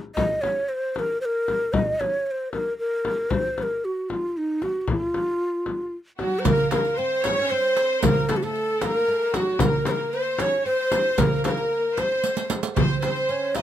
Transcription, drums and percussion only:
0.17 frame drum
0.43 frame drum
0.96 frame drum
1.48 frame drum
1.74 frame drum
2.01 frame drum
2.53 frame drum
3.05 frame drum
3.30 frame drum
3.58 frame drum
4.10 frame drum
4.62 frame drum
4.88 frame drum
5.14 frame drum
5.66 frame drum
6.19 frame drum
6.45 riq, frame drum, darbuka dum
6.71 riq, darbuka tek, frame drum
6.84 riq
6.98 riq
7.24 riq, darbuka tek, frame drum
7.77 riq, darbuka tek
8.03 riq, darbuka dum, frame drum
8.29 riq, darbuka tek, frame drum
8.42 riq
8.55 riq
8.81 riq, darbuka tek, frame drum
9.34 riq, darbuka tek, frame drum
9.59 riq, frame drum, darbuka dum
9.85 riq, darbuka tek, frame drum
10.13 riq
10.39 riq, darbuka tek, frame drum
10.92 riq, darbuka tek, frame drum
11.18 riq, darbuka dum, frame drum
11.44 riq, darbuka tek, frame drum
11.57 riq, darbuka ka
11.97 riq, darbuka tek, frame drum
12.24 riq
12.37 riq
12.50 riq, darbuka tek, frame drum
12.63 riq
12.76 riq, darbuka dum, frame drum
13.02 riq, darbuka tek, frame drum
13.16 riq
13.29 riq
13.55 riq, darbuka tek, frame drum

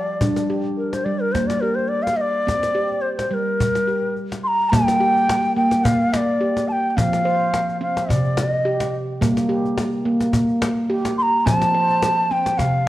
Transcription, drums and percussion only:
0.21 cajon bass
0.36 cajon slap
0.93 cajon slap
1.35 cajon bass, cajon slap
1.50 cajon slap
1.79 cajon slap
2.07 cajon slap
2.48 cajon bass, cajon slap
2.63 cajon slap
2.92 cajon slap
3.19 cajon slap
3.60 cajon bass
3.75 cajon slap
3.88 cajon slap
4.17 cajon slap
4.32 cajon slap
4.60 cajon slap
4.73 cajon bass
4.88 cajon slap
5.17 cajon slap
5.29 cajon slap
5.44 cajon slap
5.71 cajon slap
5.85 cajon bass
6.00 cajon slap
6.13 cajon slap
6.57 cajon slap
6.70 cajon slap
6.98 cajon bass
7.13 cajon slap
7.54 cajon slap
7.69 cajon slap
7.97 cajon slap
8.10 cajon bass
8.25 cajon slap
8.37 cajon slap
8.80 cajon slap
8.94 cajon slap
9.22 cajon bass
9.37 cajon slap
9.65 cajon slap
9.78 cajon slap
9.92 cajon slap
10.21 cajon slap
10.34 cajon bass
10.49 cajon slap
10.62 cajon slap
11.05 cajon slap
11.19 cajon slap
11.47 cajon bass
11.61 cajon slap
11.89 cajon slap
12.02 cajon slap
12.17 cajon slap
12.31 cajon slap
12.46 cajon slap
12.59 cajon bass, cajon slap

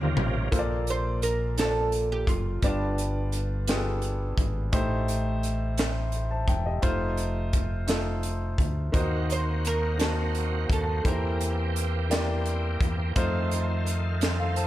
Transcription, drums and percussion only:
0.00 mid tom
0.17 mid tom
0.52 kick, closed hi-hat
0.87 closed hi-hat
1.22 closed hi-hat
1.58 snare, closed hi-hat
1.92 closed hi-hat
2.27 kick, closed hi-hat
2.62 kick, closed hi-hat
2.98 closed hi-hat
3.32 closed hi-hat
3.67 snare, closed hi-hat
4.02 closed hi-hat
4.38 kick, closed hi-hat
4.73 kick, closed hi-hat
5.08 closed hi-hat
5.43 closed hi-hat
5.78 snare, closed hi-hat
6.12 closed hi-hat
6.48 kick, closed hi-hat
6.82 kick, closed hi-hat
7.17 closed hi-hat
7.53 kick, closed hi-hat
7.88 snare, closed hi-hat
8.23 closed hi-hat
8.58 kick, closed hi-hat
8.94 kick, closed hi-hat
9.30 closed hi-hat
9.65 closed hi-hat
9.99 snare, closed hi-hat
10.35 closed hi-hat
10.70 kick, closed hi-hat
11.05 kick, closed hi-hat
11.41 closed hi-hat
11.76 closed hi-hat
12.11 snare, closed hi-hat
12.46 closed hi-hat
12.81 kick, closed hi-hat
13.16 kick, closed hi-hat
13.51 closed hi-hat
13.87 closed hi-hat
14.21 snare, closed hi-hat
14.56 closed hi-hat

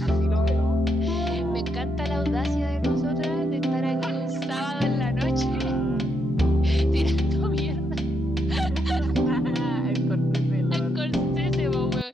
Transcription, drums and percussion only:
0.08 closed hi-hat
0.48 closed hi-hat
0.87 closed hi-hat
1.27 closed hi-hat
1.66 closed hi-hat
2.06 closed hi-hat
2.26 closed hi-hat
2.45 closed hi-hat
2.84 closed hi-hat
3.24 closed hi-hat
3.63 closed hi-hat
4.03 closed hi-hat
4.42 closed hi-hat
4.82 closed hi-hat
5.21 closed hi-hat
5.41 closed hi-hat
5.60 closed hi-hat
6.00 closed hi-hat
6.39 closed hi-hat
6.79 closed hi-hat
7.18 closed hi-hat
7.58 closed hi-hat
7.97 closed hi-hat
8.37 closed hi-hat
8.57 closed hi-hat
8.76 closed hi-hat
9.16 closed hi-hat
9.56 closed hi-hat
9.95 closed hi-hat
10.35 closed hi-hat
10.74 closed hi-hat
11.14 closed hi-hat
11.53 closed hi-hat
11.73 closed hi-hat
11.92 closed hi-hat

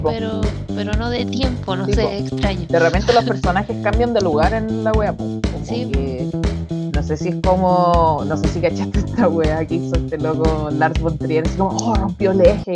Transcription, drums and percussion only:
0.07 closed hi-hat
0.18 open hi-hat
0.32 closed hi-hat
0.43 kick, snare
0.56 closed hi-hat
0.68 open hi-hat
0.82 closed hi-hat
0.93 kick, closed hi-hat
1.06 closed hi-hat
1.18 open hi-hat
1.31 closed hi-hat
1.43 kick, snare
1.56 closed hi-hat
1.68 open hi-hat
1.82 closed hi-hat
1.93 kick, closed hi-hat
2.06 closed hi-hat
2.18 open hi-hat
2.32 closed hi-hat
2.43 kick, snare
2.56 closed hi-hat
2.69 open hi-hat
2.82 closed hi-hat
2.94 kick, closed hi-hat
3.07 closed hi-hat
3.19 open hi-hat
3.32 closed hi-hat
3.43 kick, snare
3.56 closed hi-hat
3.68 open hi-hat
3.83 closed hi-hat
3.93 kick, closed hi-hat
4.06 closed hi-hat
4.18 open hi-hat
4.31 closed hi-hat
4.43 kick, snare
4.56 closed hi-hat
4.68 open hi-hat
4.82 closed hi-hat
4.94 kick, closed hi-hat
5.06 closed hi-hat
5.19 open hi-hat
5.31 closed hi-hat
5.44 kick, snare
5.56 closed hi-hat
5.68 open hi-hat
5.83 closed hi-hat
5.93 kick, closed hi-hat
6.07 closed hi-hat
6.18 open hi-hat
6.32 closed hi-hat
6.44 kick, snare
6.56 closed hi-hat
6.69 open hi-hat
6.82 closed hi-hat
6.94 kick, closed hi-hat
7.07 closed hi-hat
7.19 open hi-hat
7.31 closed hi-hat
7.44 kick, snare
7.57 closed hi-hat
7.68 open hi-hat
7.82 closed hi-hat
7.94 kick, closed hi-hat
8.07 closed hi-hat
8.18 open hi-hat
8.32 closed hi-hat
8.44 kick, snare
8.57 closed hi-hat
8.69 open hi-hat
8.82 closed hi-hat
8.94 kick, closed hi-hat
9.07 closed hi-hat
9.19 open hi-hat
9.32 closed hi-hat
9.44 kick, snare
9.57 closed hi-hat
9.69 open hi-hat
9.83 closed hi-hat
9.94 kick, closed hi-hat
10.08 closed hi-hat
10.20 open hi-hat
10.34 closed hi-hat
10.45 kick, snare
10.58 closed hi-hat
10.70 open hi-hat
10.84 closed hi-hat
10.96 kick, closed hi-hat
11.09 closed hi-hat
11.21 open hi-hat
11.33 closed hi-hat
11.45 kick, snare
11.58 closed hi-hat
11.70 open hi-hat
11.84 closed hi-hat
11.95 kick, closed hi-hat
12.09 closed hi-hat
12.20 open hi-hat
12.34 closed hi-hat
12.45 kick, snare
12.59 closed hi-hat

